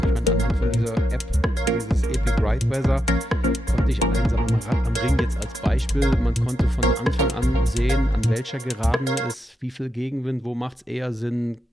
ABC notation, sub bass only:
X:1
M:4/4
L:1/16
Q:"Swing 16ths" 1/4=128
K:Bbm
V:1 name="Sub bass" clef=bass
B,,, z A,,,3 z B,, z4 D,, z4 | B,,, z A,,,3 z B,, z B,,, z B,,, z4 B,,, | B,,, z A,,,3 z B,, z4 D,, z4 | B,,, z A,,,3 z B,, z B,,, z B,,, z4 B,,, |
B,,, z A,,,3 z B,, z4 D,, z4 |]